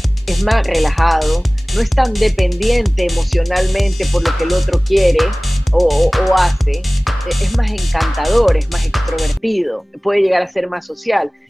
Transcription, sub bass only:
X:1
M:4/4
L:1/8
Q:"Swing 16ths" 1/4=128
K:Emix
V:1 name="Sub bass" clef=bass
z E,,, z E,,, z E,,, z E,,, | z E,,, z E,,, z E,,, z E,,, | z F,,, z F,,, z F,,, z F,,, | z F,,, z F,,, z F,,, z F,,, |
z E,,, z E,,, z E,,, z E,,, |]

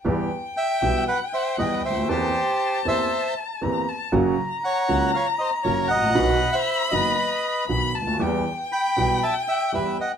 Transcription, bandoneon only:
X:1
M:4/4
L:1/16
Q:1/4=118
K:Em
V:1 name="Bandoneon"
z4 [eg]4 [Bf]2 [ce]2 [B^d]2 [ce]2 | [Gc]6 [ce]4 z6 | z4 [^cf]4 [c=f]2 [=c^d]2 [^A^c]2 [d^f]2- | [^df]3 [ce]3 [Bd]6 z4 |
z4 [gb]4 [ea]2 [eg]2 [Be]2 [^df]2 |]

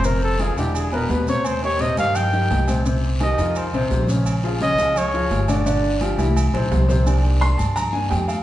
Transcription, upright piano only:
X:1
M:4/4
L:1/8
Q:1/4=171
K:Fm
V:1 name="Upright piano"
[C,Cc]2 [E,EF] [=D,=D=E]2 [=B,,=B,=B]2 [C,Cc]- | [C,Cc] [E,EG] [C,Cc] [E,EG]2 [E,EG]2 [C,Cc] | [C,Cc]2 [E,EG] [E,EF]2 [C,Cc]2 [D,Dd]- | [D,Dd] [F,FA] [D,Dd] [F,FA]2 [F,FA]2 [=D,=D=d] |
[=D,=D=d]2 [F,FG] [=E,=EG]2 [C,Cc]2 [C,Cc] | [K:Cm] z2 c' =a b _a g f |]
V:2 name="Upright piano"
z8 | z8 | z8 | z8 |
z8 | [K:Cm] [E,B,D]3 z2 [E,B,D] z2 |]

